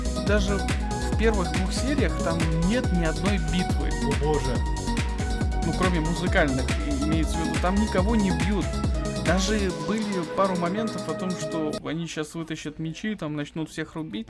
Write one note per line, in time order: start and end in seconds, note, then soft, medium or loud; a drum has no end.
0.05 0.14 B1 medium
0.05 0.20 D#3 medium
0.05 0.15 G#3 medium
0.05 0.20 B3 medium
0.05 0.20 F#4 medium
0.05 0.20 B4 medium
0.05 open hi-hat loud
0.16 0.24 B1 medium
0.16 0.23 G#3 medium
0.16 0.37 D#5 medium
0.16 closed hi-hat soft
0.16 tambourine medium
0.26 0.34 D#3 medium
0.26 0.31 G#3 medium
0.26 0.34 B3 medium
0.26 0.34 F#4 medium
0.26 0.34 B4 medium
0.26 kick loud
0.26 closed hi-hat medium
0.26 tambourine soft
0.37 0.46 B1 medium
0.37 0.52 D#3 medium
0.37 0.52 B3 medium
0.37 0.45 D#4 medium
0.37 0.52 F#4 medium
0.37 0.52 B4 medium
0.37 closed hi-hat soft
0.37 tambourine soft
0.48 0.56 B1 medium
0.48 0.58 D#3 medium
0.48 0.69 F#5 medium
0.48 open hi-hat loud
0.59 0.67 B1 medium
0.59 0.74 D#3 medium
0.59 0.74 B3 medium
0.59 0.69 B3 loud
0.59 0.74 F#4 medium
0.59 0.74 B4 medium
0.59 closed hi-hat soft
0.59 tambourine medium
0.69 0.74 G#3 medium
0.69 kick loud
0.69 clap loud
0.69 closed hi-hat medium
0.69 tambourine soft
0.80 0.88 D#3 medium
0.80 0.90 G#3 medium
0.80 0.88 B3 medium
0.80 0.88 F#4 medium
0.80 0.88 B4 medium
0.80 1.01 G#5 medium
0.80 closed hi-hat soft
0.80 tambourine soft
0.91 0.99 B1 medium
0.91 1.06 D#3 medium
0.91 1.06 B3 medium
0.91 1.06 F#4 medium
0.91 0.98 G#4 medium
0.91 1.06 B4 medium
0.91 open hi-hat loud
1.02 1.10 B1 medium
1.02 closed hi-hat soft
1.02 tambourine medium
1.12 1.27 D#3 medium
1.12 1.20 D#3 medium
1.12 1.27 B3 medium
1.12 1.27 F#4 medium
1.12 1.27 B4 medium
1.12 1.33 G#5 medium
1.12 kick loud
1.12 closed hi-hat medium
1.12 tambourine medium
1.23 1.31 B1 medium
1.23 1.30 D#4 medium
1.23 closed hi-hat soft
1.23 tambourine soft
1.34 1.42 B1 medium
1.34 1.41 D#3 medium
1.34 1.41 B3 medium
1.34 1.41 F#4 medium
1.34 1.41 B4 medium
1.34 open hi-hat loud
1.44 1.53 B1 medium
1.44 1.59 D#3 medium
1.44 1.55 B3 loud
1.44 1.59 B3 medium
1.44 1.59 F#4 medium
1.44 1.59 B4 medium
1.44 1.65 F#5 medium
1.44 closed hi-hat soft
1.44 tambourine medium
1.55 1.60 G#3 medium
1.55 kick loud
1.55 clap loud
1.55 closed hi-hat medium
1.55 tambourine medium
1.66 1.73 D#3 medium
1.66 1.76 G#3 medium
1.66 1.73 B3 medium
1.66 1.73 F#4 medium
1.66 1.73 B4 medium
1.66 closed hi-hat soft
1.66 tambourine soft
1.77 1.85 B1 medium
1.77 1.92 D#3 medium
1.77 1.92 B3 medium
1.77 1.92 F#4 medium
1.77 1.84 G#4 medium
1.77 1.92 B4 medium
1.77 1.97 D#5 medium
1.77 kick medium
1.77 clap soft
1.77 open hi-hat loud
1.87 1.96 B1 medium
1.87 1.97 G#3 medium
1.87 closed hi-hat soft
1.87 tambourine medium
1.98 2.05 D#3 medium
1.98 2.06 D#3 medium
1.98 2.06 B3 medium
1.98 2.06 F#4 medium
1.98 2.06 B4 medium
1.98 kick loud
1.98 closed hi-hat medium
1.98 tambourine soft
2.09 2.17 B1 medium
2.09 2.24 D#3 medium
2.09 2.24 B3 medium
2.09 2.16 D#4 medium
2.09 2.24 F#4 medium
2.09 2.24 B4 medium
2.09 2.30 C#5 loud
2.09 closed hi-hat soft
2.09 tambourine soft
2.19 2.28 B1 medium
2.19 2.24 G#3 loud
2.19 open hi-hat loud
2.30 2.39 F#1 medium
2.30 2.45 D#3 medium
2.30 2.40 B3 loud
2.30 2.45 B3 medium
2.30 2.45 F#4 medium
2.30 2.45 B4 medium
2.30 closed hi-hat soft
2.30 tambourine medium
2.41 2.45 G#3 medium
2.41 2.69 B4 medium
2.41 kick loud
2.41 clap loud
2.41 closed hi-hat medium
2.41 tambourine medium
2.52 2.59 D#3 medium
2.52 2.59 G#3 medium
2.52 2.59 B3 medium
2.52 2.59 F#4 medium
2.52 2.59 B4 medium
2.52 closed hi-hat soft
2.52 tambourine soft
2.62 2.71 F#1 medium
2.62 2.77 D#3 medium
2.62 2.77 B3 medium
2.62 2.77 F#4 medium
2.62 2.70 G#4 medium
2.62 2.77 B4 medium
2.62 open hi-hat loud
2.73 2.82 B1 medium
2.73 2.82 G#3 medium
2.73 closed hi-hat soft
2.73 tambourine medium
2.84 2.99 C#3 medium
2.84 2.88 G#3 medium
2.84 2.99 A#3 medium
2.84 2.99 F#4 medium
2.84 2.99 A#4 medium
2.84 3.12 F#5 loud
2.84 kick loud
2.84 closed hi-hat medium
2.84 tambourine medium
2.94 3.03 F#1 medium
2.94 3.02 D#4 medium
2.94 closed hi-hat soft
2.94 tambourine soft
3.05 3.14 F#1 medium
3.05 3.13 C#3 medium
3.05 3.12 F#3 medium
3.05 3.13 A#3 medium
3.05 3.13 F#4 medium
3.05 3.13 A#4 medium
3.05 open hi-hat loud
3.16 3.24 F#1 medium
3.16 3.31 C#3 medium
3.16 3.26 F#3 medium
3.16 3.31 A#3 medium
3.16 3.31 F#4 medium
3.16 3.31 A#4 medium
3.16 closed hi-hat soft
3.16 tambourine medium
3.27 3.37 G#3 medium
3.27 3.47 F#5 medium
3.27 kick loud
3.27 clap loud
3.27 closed hi-hat medium
3.27 tambourine medium
3.37 3.45 C#3 medium
3.37 3.45 A#3 medium
3.37 3.42 A#3 medium
3.37 3.45 F#4 medium
3.37 3.45 A#4 medium
3.37 open hi-hat medium
3.37 tambourine soft
3.48 3.56 F#1 medium
3.48 3.63 C#3 medium
3.48 3.58 G#3 medium
3.48 3.63 A#3 medium
3.48 3.63 F#4 medium
3.48 3.63 A#4 medium
3.48 open hi-hat loud
3.59 3.67 F#1 medium
3.59 3.66 G#3 medium
3.59 3.80 F#5 medium
3.59 closed hi-hat soft
3.59 tambourine medium
3.69 3.77 C#3 medium
3.69 3.74 G#3 medium
3.69 3.77 A#3 medium
3.69 3.77 F#4 medium
3.69 3.77 A#4 medium
3.69 kick loud
3.69 closed hi-hat medium
3.69 tambourine soft
3.80 3.89 F#1 medium
3.80 3.95 C#3 medium
3.80 3.95 A#3 medium
3.80 3.87 D#4 medium
3.80 3.95 F#4 medium
3.80 3.95 A#4 medium
3.80 closed hi-hat soft
3.80 tambourine soft
3.91 3.99 F#1 medium
3.91 4.01 D#3 medium
3.91 4.12 A#5 loud
3.91 open hi-hat loud
4.02 4.10 F#1 medium
4.02 4.17 C#3 medium
4.02 4.17 A#3 medium
4.02 4.12 A#3 loud
4.02 4.17 F#4 medium
4.02 4.17 A#4 medium
4.02 closed hi-hat soft
4.02 tambourine medium
4.12 4.17 G#3 medium
4.12 kick loud
4.12 clap loud
4.12 closed hi-hat medium
4.12 tambourine medium
4.23 4.30 C#3 medium
4.23 4.33 G#3 medium
4.23 4.31 A#3 medium
4.23 4.30 F#4 medium
4.23 4.31 A#4 medium
4.23 4.44 A#5 medium
4.23 closed hi-hat medium
4.23 tambourine soft
4.34 4.42 F#1 medium
4.34 4.49 C#3 medium
4.34 4.49 A#3 medium
4.34 4.49 F#4 medium
4.34 4.41 G#4 medium
4.34 4.49 A#4 medium
4.34 open hi-hat loud
4.44 4.53 F#1 medium
4.44 closed hi-hat soft
4.44 tambourine medium
4.55 4.70 C#3 medium
4.55 4.62 D#3 medium
4.55 4.70 A#3 medium
4.55 4.70 F#4 medium
4.55 4.70 A#4 medium
4.55 4.76 A#5 medium
4.55 kick loud
4.55 closed hi-hat medium
4.55 tambourine medium
4.66 4.74 F#1 medium
4.66 4.73 D#4 medium
4.66 closed hi-hat medium
4.66 tambourine soft
4.76 4.85 F#1 medium
4.76 4.84 C#3 medium
4.76 4.84 A#3 medium
4.76 4.84 F#4 medium
4.76 4.84 A#4 medium
4.76 open hi-hat loud
4.87 4.96 F#1 medium
4.87 5.02 C#3 medium
4.87 5.02 A#3 medium
4.87 4.97 A#3 loud
4.87 5.02 F#4 medium
4.87 5.02 A#4 medium
4.87 5.08 A#5 medium
4.87 closed hi-hat medium
4.87 tambourine medium
4.98 5.02 G#3 medium
4.98 kick loud
4.98 clap loud
4.98 closed hi-hat medium
4.98 tambourine medium
5.09 5.16 C#3 medium
5.09 5.19 G#3 medium
5.09 5.16 A#3 medium
5.09 5.16 F#4 medium
5.09 5.16 A#4 medium
5.09 closed hi-hat medium
5.09 tambourine soft
5.19 5.28 F#1 medium
5.19 5.34 C#3 medium
5.19 5.34 A#3 medium
5.19 5.34 F#4 medium
5.19 5.27 G#4 medium
5.19 5.34 A#4 medium
5.19 5.40 F#5 medium
5.19 kick medium
5.19 clap soft
5.19 open hi-hat loud
5.30 5.39 F#1 medium
5.30 5.40 G#3 medium
5.30 closed hi-hat medium
5.30 tambourine medium
5.41 5.48 C#3 medium
5.41 5.48 D#3 medium
5.41 5.48 A#3 medium
5.41 5.48 F#4 medium
5.41 5.48 A#4 medium
5.41 kick loud
5.41 closed hi-hat medium
5.41 tambourine soft
5.52 5.60 F#1 medium
5.52 5.67 C#3 medium
5.52 5.67 A#3 medium
5.52 5.59 D#4 medium
5.52 5.67 F#4 medium
5.52 5.67 A#4 medium
5.52 5.72 F#5 loud
5.52 closed hi-hat medium
5.52 tambourine soft
5.62 5.71 F#1 medium
5.62 5.67 G#3 loud
5.62 open hi-hat medium
5.73 5.81 F#1 medium
5.73 5.88 C#3 medium
5.73 5.83 A#3 loud
5.73 5.88 A#3 medium
5.73 5.88 F#4 medium
5.73 5.88 A#4 medium
5.73 closed hi-hat soft
5.73 tambourine medium
5.84 5.88 G#3 medium
5.84 6.12 A#5 medium
5.84 kick loud
5.84 clap loud
5.84 closed hi-hat medium
5.84 tambourine medium
5.94 6.02 C#3 medium
5.94 6.02 G#3 medium
5.94 6.02 A#3 medium
5.94 6.02 F#4 medium
5.94 6.02 A#4 medium
5.94 closed hi-hat medium
5.94 tambourine soft
6.05 6.14 F#1 medium
6.05 6.20 C#3 medium
6.05 6.20 A#3 medium
6.05 6.20 F#4 medium
6.05 6.12 G#4 medium
6.05 6.20 A#4 medium
6.05 open hi-hat loud
6.16 6.24 F#1 medium
6.16 6.25 G#3 medium
6.16 closed hi-hat soft
6.16 tambourine medium
6.27 6.42 C#3 medium
6.27 6.31 G#3 medium
6.27 6.42 G#3 medium
6.27 6.42 E4 medium
6.27 6.42 G#4 medium
6.27 6.54 E5 loud
6.27 kick loud
6.27 closed hi-hat medium
6.27 tambourine medium
6.37 6.46 C#2 medium
6.37 6.45 D#4 medium
6.37 closed hi-hat medium
6.37 tambourine soft
6.48 6.56 C#2 medium
6.48 6.56 C#3 medium
6.48 6.55 F#3 medium
6.48 6.56 G#3 medium
6.48 6.56 E4 medium
6.48 6.56 G#4 medium
6.48 open hi-hat loud
6.59 6.67 C#2 medium
6.59 6.74 C#3 medium
6.59 6.69 F#3 medium
6.59 6.74 G#3 medium
6.59 6.74 E4 medium
6.59 6.74 G#4 medium
6.59 closed hi-hat medium
6.59 tambourine medium
6.69 6.80 G#3 medium
6.69 6.90 E5 loud
6.69 kick loud
6.69 clap loud
6.69 closed hi-hat medium
6.69 tambourine medium
6.80 6.88 C#3 medium
6.80 6.88 G#3 medium
6.80 6.85 B3 medium
6.80 6.88 E4 medium
6.80 6.88 G#4 medium
6.80 open hi-hat medium
6.80 tambourine soft
6.91 6.99 C#2 medium
6.91 7.06 C#3 medium
6.91 7.06 G#3 medium
6.91 7.00 G#3 medium
6.91 7.06 E4 medium
6.91 7.06 G#4 medium
6.91 open hi-hat loud
7.02 7.10 C#2 medium
7.02 7.09 G#3 medium
7.02 7.22 E5 medium
7.02 closed hi-hat medium
7.02 tambourine medium
7.12 7.20 C#3 medium
7.12 7.17 G#3 medium
7.12 7.20 G#3 medium
7.12 7.20 E4 medium
7.12 7.20 G#4 medium
7.12 kick loud
7.12 closed hi-hat medium
7.12 tambourine soft
7.23 7.31 C#2 medium
7.23 7.38 C#3 medium
7.23 7.38 G#3 medium
7.23 7.30 D#4 medium
7.23 7.38 E4 medium
7.23 7.38 G#4 medium
7.23 closed hi-hat medium
7.23 tambourine soft
7.34 7.42 C#2 medium
7.34 7.44 D#3 medium
7.34 7.55 G#5 loud
7.34 open hi-hat loud
7.44 7.53 C#2 medium
7.44 7.60 C#3 medium
7.44 7.59 G#3 medium
7.44 7.55 B3 loud
7.44 7.59 E4 medium
7.44 7.60 G#4 medium
7.44 closed hi-hat medium
7.44 tambourine medium
7.55 7.60 G#3 medium
7.55 kick loud
7.55 clap loud
7.55 closed hi-hat medium
7.55 tambourine medium
7.66 7.73 C#3 medium
7.66 7.73 G#3 medium
7.66 7.76 G#3 medium
7.66 7.73 E4 medium
7.66 7.73 G#4 medium
7.66 7.87 A#5 medium
7.66 closed hi-hat medium
7.66 tambourine soft
7.76 7.85 C#2 medium
7.76 7.92 C#3 medium
7.76 7.92 G#3 medium
7.76 7.92 E4 medium
7.76 7.92 G#4 medium
7.76 7.84 G#4 medium
7.76 open hi-hat loud
7.87 7.96 C#2 medium
7.87 closed hi-hat medium
7.87 tambourine medium
7.98 8.13 C#3 medium
7.98 8.05 D#3 medium
7.98 8.13 G#3 medium
7.98 8.13 E4 medium
7.98 8.13 G#4 medium
7.98 8.19 A#5 medium
7.98 kick loud
7.98 closed hi-hat medium
7.98 tambourine medium
8.09 8.17 C#2 medium
8.09 8.16 D#4 medium
8.09 open hi-hat medium
8.09 tambourine soft
8.19 8.28 C#2 medium
8.19 8.27 C#3 medium
8.19 8.27 G#3 medium
8.19 8.27 E4 medium
8.19 8.27 G#4 medium
8.19 open hi-hat loud
8.30 8.39 C#2 medium
8.30 8.45 C#3 medium
8.30 8.45 G#3 medium
8.30 8.40 B3 loud
8.30 8.45 E4 medium
8.30 8.45 G#4 medium
8.30 8.51 G#5 medium
8.30 closed hi-hat medium
8.30 tambourine medium
8.41 8.45 G#3 medium
8.41 kick loud
8.41 clap loud
8.41 closed hi-hat medium
8.41 tambourine medium
8.51 8.59 C#3 medium
8.51 8.59 G#3 medium
8.51 8.62 G#3 medium
8.51 8.59 E4 medium
8.51 8.59 G#4 medium
8.51 closed hi-hat medium
8.51 tambourine soft
8.62 8.71 C#2 medium
8.62 8.77 C#3 medium
8.62 8.77 G#3 medium
8.62 8.77 E4 medium
8.62 8.77 G#4 medium
8.62 8.70 G#4 medium
8.62 8.83 E5 medium
8.62 kick medium
8.62 clap soft
8.62 open hi-hat loud
8.73 8.81 C#2 medium
8.73 8.83 G#3 medium
8.73 closed hi-hat medium
8.73 tambourine medium
8.84 8.91 C#3 medium
8.84 8.91 D#3 medium
8.84 8.91 G#3 medium
8.84 8.91 E4 medium
8.84 8.91 G#4 medium
8.84 kick loud
8.84 closed hi-hat medium
8.84 tambourine soft
8.94 9.03 C#2 medium
8.94 9.09 C#3 medium
8.94 9.09 G#3 medium
8.94 9.02 D#4 medium
8.94 9.09 E4 medium
8.94 9.09 G#4 medium
8.94 9.15 D#5 loud
8.94 closed hi-hat medium
8.94 tambourine soft
9.05 9.14 C#2 medium
9.05 9.10 G#3 loud
9.05 open hi-hat loud
9.16 9.24 B1 medium
9.16 9.31 C#3 medium
9.16 9.31 G#3 medium
9.16 9.26 B3 loud
9.16 9.31 E4 medium
9.16 9.31 G#4 medium
9.16 closed hi-hat medium
9.16 tambourine medium
9.27 9.31 G#3 medium
9.27 9.54 C#5 medium
9.27 kick loud
9.27 clap loud
9.27 closed hi-hat medium
9.27 tambourine medium
9.37 9.45 C#3 medium
9.37 9.45 G#3 medium
9.37 9.45 E4 medium
9.37 9.45 G#4 medium
9.37 closed hi-hat medium
9.37 tambourine soft
9.48 9.56 G#1 medium
9.48 9.63 C#3 medium
9.48 9.63 G#3 medium
9.48 9.63 E4 medium
9.48 9.63 G#4 medium
9.48 9.55 G#4 medium
9.48 open hi-hat loud
9.59 9.67 C#2 medium
9.59 9.68 G#3 medium
9.59 closed hi-hat medium
9.59 tambourine medium
9.69 9.84 B2 medium
9.69 9.84 G#3 medium
9.69 9.74 G#3 medium
9.69 9.84 D#4 medium
9.69 9.84 G#4 medium
9.69 9.97 B4 medium
9.69 closed hi-hat medium
9.69 tambourine soft
9.69 downlifter medium
9.80 9.87 D#4 medium
9.80 closed hi-hat soft
9.80 tambourine soft
9.91 9.98 B2 medium
9.91 9.98 F#3 medium
9.91 9.98 G#3 medium
9.91 9.98 D#4 medium
9.91 9.98 G#4 medium
10.02 10.17 B2 medium
10.02 10.12 F#3 medium
10.02 10.17 G#3 medium
10.02 10.17 D#4 medium
10.02 10.17 G#4 medium
10.02 closed hi-hat soft
10.02 tambourine medium
10.12 10.22 G#3 medium
10.12 10.33 B4 medium
10.12 closed hi-hat medium
10.12 tambourine soft
10.23 10.30 B2 medium
10.23 10.30 G#3 medium
10.23 10.27 B3 medium
10.23 10.30 D#4 medium
10.23 10.30 G#4 medium
10.23 closed hi-hat soft
10.23 tambourine soft
10.34 10.49 B2 medium
10.34 10.43 G#3 medium
10.34 10.49 G#3 medium
10.34 10.49 D#4 medium
10.34 10.49 G#4 medium
10.44 10.52 G#3 medium
10.44 10.65 B4 medium
10.44 closed hi-hat soft
10.44 tambourine medium
10.55 10.63 B2 medium
10.55 10.63 G#3 medium
10.55 10.60 G#3 medium
10.55 10.63 D#4 medium
10.55 10.63 G#4 medium
10.55 closed hi-hat medium
10.55 tambourine soft
10.66 10.81 B2 medium
10.66 10.81 G#3 medium
10.66 10.81 D#4 medium
10.66 10.73 D#4 medium
10.66 10.81 G#4 medium
10.66 closed hi-hat soft
10.66 tambourine soft
10.77 10.87 D#3 medium
10.77 10.97 D#5 medium
10.87 11.02 B2 medium
10.87 11.02 G#3 medium
10.87 10.98 B3 medium
10.87 11.02 D#4 medium
10.87 11.02 G#4 medium
10.87 closed hi-hat soft
10.87 tambourine medium
10.98 11.02 G#3 medium
10.98 closed hi-hat medium
10.98 tambourine soft
11.09 11.16 B2 medium
11.09 11.16 G#3 medium
11.09 11.19 G#3 medium
11.09 11.16 D#4 medium
11.09 11.16 G#4 medium
11.09 11.30 D#5 medium
11.09 closed hi-hat soft
11.09 tambourine soft
11.19 11.34 B2 medium
11.19 11.34 G#3 medium
11.19 11.34 D#4 medium
11.19 11.34 G#4 medium
11.19 11.27 G#4 medium
11.19 closed hi-hat soft
11.30 closed hi-hat soft
11.30 tambourine medium
11.41 11.56 B2 medium
11.41 11.48 D#3 medium
11.41 11.56 G#3 medium
11.41 11.56 D#4 medium
11.41 11.56 G#4 medium
11.41 11.62 D#5 medium
11.41 closed hi-hat medium
11.41 tambourine soft
11.52 11.59 D#4 medium
11.52 closed hi-hat soft
11.52 tambourine soft
11.62 11.70 B2 medium
11.62 11.70 G#3 medium
11.62 11.70 D#4 medium
11.62 11.70 G#4 medium
11.73 11.78 B2 medium
11.73 11.78 G#3 medium
11.73 11.78 B3 medium
11.73 11.78 D#4 medium
11.73 11.78 G#4 medium
11.73 11.78 D#5 medium
11.73 closed hi-hat soft
11.73 tambourine medium